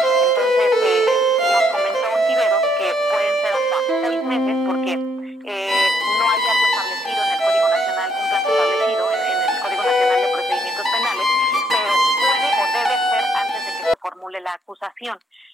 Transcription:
0.04 C5
0.38 B4
0.72 A4
1.07 C5
1.41 F5
1.60 E5
1.75 D5
1.95 C5
2.10 E5
2.63 D5
2.82 D5
3.54 C5
3.88 E4
4.23 C4
5.69 B5
6.03 C6
6.39 B5
6.73 A5
7.08 G5
7.41 E5
7.76 F#5
8.12 G5
8.47 A4 D5
8.80 E5
9.14 F#5
9.48 A5
9.66 G5
9.82 B4 F#5
10.17 G5
10.52 A5
10.85 B5
11.03 D6
11.19 C6
11.53 D6
11.70 B5
11.86 C6
12.20 B5
12.37 G5
12.53 A5
12.85 F#5
13.19 G5
13.51 A5
13.85 B4 E5

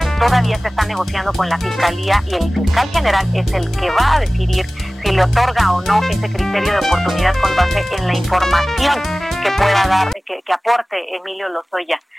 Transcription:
0.01 D2, kick, snare, ride
0.05 D4
0.17 kick
0.28 A#1, kick, hi-hat pedal, ride
0.44 ride
0.54 C2, kick, ride
0.81 G2, kick, hi-hat pedal, ride
0.97 ride
1.07 D#2, kick, ride
1.16 C2
1.26 A1
1.34 F2, kick, hi-hat pedal, ride
1.50 ride
1.60 A2 A4, kick, ride
1.70 snare
1.77 C5, snare
1.87 G2, kick, hi-hat pedal, ride
2.03 ride
2.13 D2, kick, ride
2.30 ride
2.40 D#2, hi-hat pedal, mid tom
2.56 mid tom
2.67 G2, kick, crash
2.94 C2, kick, hi-hat pedal, ride
3.10 ride
3.20 A#1, kick, ride
3.47 A1, kick, hi-hat pedal, ride
3.62 ride
3.73 G1 G4, kick, ride
3.88 A#4, muted upright bass stroke
4.00 F1, kick, hi-hat pedal, ride
4.16 ride
4.26 A#1, kick, ride
4.53 D2, kick, hi-hat pedal, ride
4.69 ride
4.79 C2, kick, ride
5.06 A#1, kick, hi-hat pedal, ride
5.22 ride
5.33 D2, kick, ride
5.59 F#2, kick, hi-hat pedal, ride
5.86 F2 A4, kick, ride
6.02 C5
6.12 A2, kick, hi-hat pedal, ride
6.38 G2 G4, kick, ride
6.56 C5
6.65 D#2 D#5, kick, hi-hat pedal, ride
6.80 G5, muted upright bass stroke, snare, ride
6.91 F2 F5, kick, ride
7.08 D#5, snare
7.18 F1 D5, kick, hi-hat pedal, ride
7.34 C5, ride
7.44 G1, kick, snare, ride
7.61 kick
7.71 A1, kick, hi-hat pedal, ride
7.87 muted upright bass stroke, ride
7.97 A#1, kick, ride
8.13 snare
8.24 C2, kick, hi-hat pedal, ride
8.40 C#5, ride
8.51 D2 D5, kick, ride
8.67 A#4
8.77 D#2 F4, kick, hi-hat pedal, ride
8.94 D4, ride
9.04 F2 D#4, kick, ride
9.20 E4, muted upright bass stroke
9.31 C3 F4, kick, hi-hat pedal, ride
9.47 G4
9.58 A2 A4, kick, ride
9.74 F4
9.84 G2, kick, hi-hat pedal, ride
10.00 A4, ride

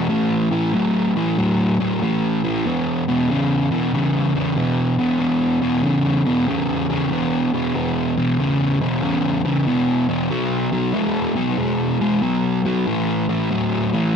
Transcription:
0.10 A2 E3
0.51 A2 E3
0.73 A2 F#3
1.16 A2 E3
1.38 A2 F#3
1.80 A2 F#3
2.02 A2 E3
2.44 A2 E3
2.66 E2 B2
3.08 E2 B2
3.30 E2 C#3
3.71 E2 B2
3.93 E2 C#3
4.35 E2 C#3
4.56 E2 B2
4.99 E2 B2
5.19 E2 B2
5.62 E2 B2
5.83 E2 C#3
6.26 E2 B2
6.47 E2 C#3
6.90 E2 C#3
7.11 E2 B2
7.53 E2 B2
7.75 E2 B2
8.17 E2 B2
8.39 E2 C#3
8.81 E2 B2
9.02 E2 C#3
9.45 E2 C#3
9.66 E2 B2
10.09 E2 B2
10.31 B2 F#3
10.73 B2 F#3
10.94 B2 G#3
11.36 B2 F#3
11.58 B2 G#3
12.01 B2 G#3
12.22 B2 F#3
12.65 B2 F#3
12.87 A2 E3
13.29 A2 E3
13.51 A2 F#3
13.93 A2 E3

